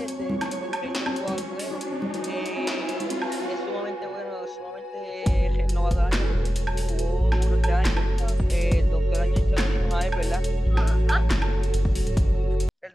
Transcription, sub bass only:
5.26 5.89 F#1 loud
5.91 6.32 F#1 loud
6.34 7.19 E1 loud
7.20 7.83 A1 loud
7.85 8.70 F#1 loud
8.72 9.35 F#1 loud
9.36 9.78 F#1 loud
9.80 10.64 E1 medium
10.66 11.29 A1 loud
11.30 11.72 F#1 medium
11.74 12.15 F#1 medium
12.17 12.69 F#1 loud

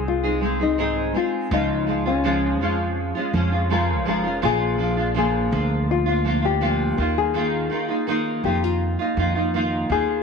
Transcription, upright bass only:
0.00 1.11 C2 medium
1.51 2.61 C#2 medium
2.61 3.11 F2 medium
3.34 4.06 F2 medium
4.06 4.40 F1 medium
4.43 5.48 A#1 medium
5.52 6.94 D2 medium
6.98 7.67 D#2 medium
8.44 8.95 F2 medium
9.17 9.86 F2 medium
9.89 10.22 D#2 medium

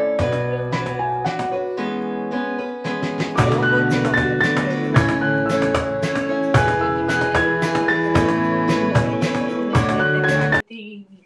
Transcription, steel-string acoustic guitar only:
0.00 0.19 A3 medium
0.00 0.20 C#4 medium
0.00 0.20 E4 medium
0.00 0.20 A4 medium
0.20 0.72 B2 medium
0.20 0.71 F#3 medium
0.20 0.72 D4 medium
0.20 0.72 F#4 medium
0.20 0.74 B4 medium
0.72 1.24 F#3 medium
0.72 1.25 D4 medium
0.72 1.25 F#4 medium
0.72 1.27 B4 medium
1.25 1.51 F#3 soft
1.25 1.52 D4 medium
1.25 1.52 F#4 medium
1.25 1.51 B4 medium
1.52 1.78 D4 soft
1.52 1.78 F#4 soft
1.52 1.77 B4 soft
1.77 2.31 E3 medium
1.77 2.30 G#3 medium
1.77 2.31 B3 medium
1.77 2.31 C#4 medium
1.77 2.32 B4 medium
2.31 2.58 G#3 medium
2.31 2.58 B3 medium
2.31 2.58 C#4 medium
2.31 2.57 B4 medium
2.58 2.84 B3 soft
2.58 2.84 C#4 soft
2.58 2.85 B4 soft
2.84 3.37 G#3 medium
2.84 3.38 B3 medium
2.84 3.38 C#4 medium
2.84 3.38 B4 medium
3.37 3.90 B2 medium
3.37 3.91 A3 medium
3.37 3.91 D4 medium
3.37 3.91 F#4 medium
3.37 3.91 B4 medium
3.91 4.18 A3 medium
3.91 4.18 D4 medium
3.91 4.18 F#4 medium
3.91 4.17 B4 medium
4.18 4.43 D4 soft
4.18 4.44 F#4 soft
4.18 4.44 B4 medium
4.43 4.95 A3 medium
4.43 4.97 D4 medium
4.43 4.97 F#4 medium
4.43 4.97 B4 medium
4.96 5.49 A3 medium
4.96 5.50 C#4 medium
4.96 5.51 E4 medium
4.96 5.51 C#5 medium
5.50 5.77 A3 medium
5.50 5.76 C#4 medium
5.50 5.77 E4 medium
5.50 5.75 C#5 medium
5.76 6.03 C#4 soft
5.76 6.02 E4 soft
5.76 6.03 C#5 medium
6.03 6.30 A3 medium
6.03 6.29 C#4 medium
6.03 6.30 E4 medium
6.03 6.28 C#5 medium
6.29 6.56 C#4 soft
6.29 6.56 E4 soft
6.29 6.56 C#5 medium
6.56 7.08 E3 medium
6.56 7.09 E4 medium
6.56 7.09 G#4 medium
6.56 7.10 B4 medium
7.09 7.36 E3 medium
7.09 7.36 E4 medium
7.09 7.36 G#4 medium
7.09 7.35 B4 medium
7.36 7.62 E4 soft
7.36 7.63 G#4 soft
7.36 7.62 B4 medium
7.63 7.89 E3 medium
7.63 7.90 E4 medium
7.63 7.89 G#4 medium
7.63 7.88 B4 medium
7.89 8.14 E4 soft
7.89 8.15 G#4 soft
7.89 8.14 B4 soft
8.14 8.67 A3 medium
8.14 8.69 C#4 medium
8.14 8.67 E4 medium
8.14 8.68 B4 medium
8.68 8.95 A3 medium
8.68 8.94 C#4 medium
8.68 8.95 E4 medium
8.68 8.93 B4 medium
8.94 9.21 C#4 medium
8.94 9.21 E4 soft
8.94 9.21 B4 medium
9.21 9.48 A3 medium
9.21 9.48 C#4 medium
9.21 9.48 E4 medium
9.21 9.47 B4 medium
9.48 9.75 C#4 soft
9.48 9.76 E4 soft
9.48 9.75 B4 medium
9.75 10.28 D3 medium
9.75 10.28 F#3 medium
9.75 10.28 A3 medium
9.75 10.28 D4 medium
9.75 10.28 F#4 medium
9.75 10.29 C#5 loud
10.29 10.55 A3 medium
10.29 10.55 D4 medium
10.29 10.55 F#4 medium
10.29 10.54 C#5 medium
10.55 10.61 A3 soft
10.55 10.61 D4 soft
10.55 10.61 F#4 soft
10.55 10.61 C#5 soft

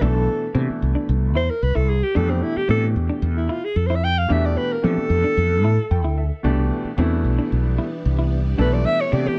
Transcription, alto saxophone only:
0.02 0.55 A4 medium
1.36 1.52 C5 loud
1.50 1.65 A#4 medium
1.63 1.77 B4 medium
1.76 1.91 A4 medium
1.89 2.05 G#4 medium
2.04 2.18 G4 medium
2.17 2.32 A4 medium
2.31 2.44 C4 medium
2.43 2.59 E4 loud
2.57 2.70 G4 medium
2.70 2.86 A4 loud
3.37 3.51 E4 medium
3.50 3.66 F4 medium
3.65 3.78 G#4 medium
3.77 3.88 A4 medium
3.87 3.97 C5 medium
3.95 4.06 E5 medium
4.04 4.20 G5 loud
4.18 4.34 F5 medium
4.32 4.47 E5 medium
4.46 4.59 D5 medium
4.57 4.74 B4 medium
4.73 4.86 A#4 medium
4.84 6.45 A4 loud
8.61 8.75 B4 medium
8.74 8.87 D5 loud
8.86 9.02 E5 loud
9.01 9.16 C#5 loud
9.14 9.29 D5 loud
9.28 9.38 G4 medium

